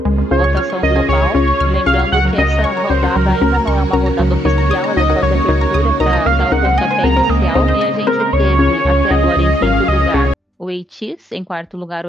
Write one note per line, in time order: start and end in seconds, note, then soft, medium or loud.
0.05 0.23 C#2 loud
0.05 2.10 C#3 medium
0.05 0.14 G#3 loud
0.05 4.15 C#4 medium
0.05 2.10 F4 medium
0.05 2.10 G#4 medium
0.18 0.27 G#3 medium
0.31 0.58 C#2 loud
0.31 0.53 C#4 medium
0.31 0.53 F4 medium
0.31 0.40 F4 medium
0.31 0.53 G#4 medium
0.31 0.79 C#5 medium
0.44 0.53 C#6 medium
0.57 0.66 F6 loud
0.70 0.79 C#6 medium
0.83 1.01 C#2 loud
0.83 0.94 C#4 medium
0.83 0.94 F4 medium
0.83 0.94 A#4 medium
0.83 1.07 D#5 medium
0.96 1.18 C#4 medium
0.96 1.18 F4 medium
0.96 1.18 G#4 medium
0.96 1.05 G#5 medium
1.09 1.27 C#2 loud
1.09 1.17 G#3 medium
1.09 1.33 C#5 loud
1.22 1.30 G#3 medium
1.35 1.53 C#2 loud
1.35 1.57 C#4 medium
1.35 1.57 F4 medium
1.35 1.43 F4 medium
1.35 1.57 G#4 medium
1.35 1.83 C#5 loud
1.48 1.56 C#6 medium
1.60 1.79 C#2 medium
1.60 1.69 F6 loud
1.86 2.04 C2 medium
1.86 2.08 C#4 medium
1.86 2.08 F4 medium
1.86 2.08 G#4 medium
1.86 2.10 F5 loud
1.86 1.95 C#6 medium
1.99 2.08 C#6 medium
2.12 2.30 C#2 loud
2.12 8.29 C#3 medium
2.12 2.21 F#3 loud
2.12 6.22 F#4 medium
2.12 4.17 A#4 medium
2.12 2.24 F#5 loud
2.25 2.34 F#3 medium
2.38 2.65 C#2 loud
2.38 2.60 C#4 medium
2.38 2.47 C#4 medium
2.38 2.60 F#4 medium
2.38 2.60 A#4 medium
2.38 2.65 D#5 loud
2.51 2.60 A#5 medium
2.64 2.91 C#5 loud
2.64 2.73 C#6 loud
2.77 2.86 A#5 medium
2.90 3.08 C#2 loud
2.90 3.01 C#4 medium
2.90 3.01 F#4 medium
2.90 3.17 C5 loud
2.90 3.01 C#5 medium
3.03 3.25 C#4 medium
3.03 3.25 F#4 medium
3.03 3.25 A#4 medium
3.03 3.12 F#5 medium
3.16 3.34 C#2 loud
3.16 3.25 F#3 medium
3.16 3.93 A#4 medium
3.29 3.37 F#3 medium
3.41 3.60 C#2 loud
3.41 3.63 C#4 medium
3.41 3.50 C#4 medium
3.41 3.63 F#4 medium
3.41 3.63 A#4 medium
3.54 3.63 A#5 medium
3.67 3.85 C#2 loud
3.67 3.76 C#6 loud
3.93 4.11 C2 loud
3.93 4.15 C#4 medium
3.93 4.15 F#4 medium
3.93 4.15 A#4 loud
3.93 4.02 A#5 medium
4.06 4.15 A#5 medium
4.19 4.37 C#2 loud
4.19 4.28 F#3 loud
4.19 6.24 A#3 medium
4.19 6.24 D#4 medium
4.32 4.41 F#3 medium
4.45 4.72 C#2 loud
4.45 4.67 D#4 medium
4.45 4.54 D#4 medium
4.45 4.67 F#4 medium
4.45 4.67 A#4 medium
4.45 4.93 C#5 medium
4.58 4.67 A#5 medium
4.71 4.80 D#6 loud
4.84 4.93 A#5 medium
4.97 5.15 C#2 loud
4.97 5.08 D#4 medium
4.97 5.08 F#4 medium
4.97 5.08 C#5 medium
4.97 5.21 D#5 medium
5.10 5.32 D#4 medium
5.10 5.32 F#4 medium
5.10 5.32 A#4 medium
5.10 5.18 F#5 medium
5.22 5.41 C#2 loud
5.22 5.31 F#3 medium
5.22 5.47 C#5 medium
5.35 5.44 F#3 medium
5.48 5.66 C#2 loud
5.48 5.70 D#4 medium
5.48 5.57 D#4 medium
5.48 5.70 F#4 medium
5.48 5.70 A#4 medium
5.48 5.97 C#5 medium
5.61 5.70 A#5 medium
5.74 5.92 C#2 loud
5.74 5.83 D#6 loud
6.00 6.18 C2 medium
6.00 6.22 D#4 medium
6.00 6.22 F#4 medium
6.00 6.22 A#4 medium
6.00 6.28 D#5 medium
6.00 6.09 A#5 medium
6.13 6.22 A#5 medium
6.26 6.44 C#2 loud
6.26 8.31 G#3 medium
6.26 6.35 A#3 loud
6.26 8.31 A#3 medium
6.26 8.31 C4 medium
6.26 6.53 F5 loud
6.39 6.48 A#3 medium
6.52 6.79 C#2 loud
6.52 6.74 C4 medium
6.52 6.61 D#4 medium
6.52 6.74 G#4 medium
6.52 6.74 A#4 medium
6.52 6.79 F#5 loud
6.65 6.74 C5 medium
6.78 6.87 D#5 loud
6.78 7.05 G#5 loud
6.91 6.99 C5 medium
7.03 7.22 C#2 loud
7.03 7.15 C4 medium
7.03 7.15 G#4 medium
7.03 7.15 A#4 medium
7.03 7.31 A#5 loud
7.16 7.38 C4 medium
7.16 7.38 G#4 medium
7.16 7.25 A#4 medium
7.16 7.38 C5 medium
7.29 7.48 C#2 loud
7.29 7.38 A#3 medium
7.29 8.06 D#5 loud
7.42 7.51 A#3 medium
7.55 7.73 C#2 loud
7.55 7.77 C4 medium
7.55 7.64 D#4 medium
7.55 7.77 G#4 medium
7.55 7.77 C5 medium
7.68 7.77 C5 medium
7.81 7.90 D#5 loud
8.07 8.29 C4 medium
8.07 8.29 G#4 medium
8.07 8.29 A#4 loud
8.07 8.34 A#4 medium
8.07 8.16 C5 medium
8.20 8.29 C5 medium
8.33 8.69 C#2 loud
8.33 10.34 C#3 medium
8.33 10.34 C#4 medium
8.33 10.34 F4 medium
8.33 10.34 G#4 medium
8.33 8.58 C#5 loud
8.59 8.81 C#4 medium
8.59 8.81 F4 medium
8.59 8.81 G#4 medium
8.59 9.12 C#5 loud
8.85 9.03 C#2 loud
9.10 9.29 C#2 loud
9.10 9.21 C#4 medium
9.10 9.21 F4 medium
9.10 9.21 G#4 medium
9.10 9.64 D#5 loud
9.23 9.45 C#4 medium
9.23 9.45 F4 medium
9.23 9.45 G#4 medium
9.36 9.54 C#2 loud
9.62 9.80 G#1 loud
9.62 9.84 C#4 medium
9.62 9.84 F4 medium
9.62 9.84 A#4 medium
9.62 9.90 F5 loud
9.88 10.06 C#2 loud
9.88 10.15 D#5 loud
10.14 10.32 C2 medium
10.14 10.34 C#4 medium
10.14 10.34 F4 medium
10.14 10.34 G#4 medium
10.14 10.34 C#5 loud